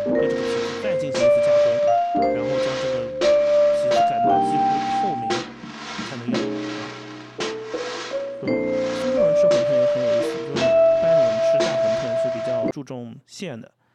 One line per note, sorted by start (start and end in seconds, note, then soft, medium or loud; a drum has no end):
0.00 0.09 C4 soft
0.00 0.11 D4 soft
0.00 0.10 D#4 soft
0.00 0.11 F#4 soft
0.00 0.15 D5 medium
0.05 1.77 G1 medium
0.05 4.23 A#3 soft
0.05 4.26 C4 soft
0.11 4.27 F4 soft
0.11 brush sweep soft
0.15 0.77 A#4 medium
0.15 4.30 C5 soft
0.83 1.17 C5 medium
1.15 brush sweep soft
1.15 snare soft
1.15 hi-hat pedal soft
1.20 1.87 D5 medium
1.83 muted upright bass stroke soft
1.87 2.21 F5 medium
2.14 4.21 D2 medium
2.14 4.23 D4 soft
2.14 4.24 G4 soft
2.14 4.26 A#4 soft
2.14 brush sweep soft
2.22 3.27 C5 medium
3.21 3.93 D5 medium
3.21 brush sweep soft
3.21 snare soft
3.21 hi-hat pedal soft
3.91 snare soft
3.96 4.30 F5 medium
4.24 5.60 C2 medium
4.24 6.34 A#3 soft
4.24 6.34 D4 soft
4.24 6.34 D#4 soft
4.24 6.34 G4 soft
4.24 brush sweep soft
4.30 5.28 G5 medium
5.30 brush sweep soft
5.30 snare soft
5.30 hi-hat pedal soft
5.63 5.96 D2 soft
5.98 6.31 A#1 medium
6.28 8.42 A3 soft
6.28 8.44 C#4 soft
6.33 8.40 B1 medium
6.33 8.46 D#4 soft
6.33 brush sweep soft
6.33 snare soft
6.39 8.48 G#4 soft
7.38 8.04 A4 soft
7.38 brush sweep soft
7.38 snare soft
7.38 hi-hat pedal soft
7.73 8.28 B4 soft
8.11 8.65 C#5 soft
8.45 10.51 A#1 medium
8.45 12.66 C4 soft
8.45 12.63 D4 soft
8.45 10.17 E4 soft
8.45 12.67 A4 soft
8.45 9.18 C5 medium
8.45 brush sweep soft
9.17 10.17 D5 medium
9.51 brush sweep soft
9.51 snare soft
9.51 hi-hat pedal soft
10.19 12.64 E4 soft
10.19 12.67 A#4 soft
10.54 12.61 F1 medium
10.54 brush sweep soft
10.54 snare soft
10.61 12.71 E5 medium
11.60 brush sweep soft
11.60 snare soft
11.60 hi-hat pedal medium
12.63 12.71 E1 medium
12.63 12.71 A#3 soft
12.63 12.71 D4 soft
12.63 12.71 E4 soft
12.63 12.71 G4 soft
12.63 brush sweep soft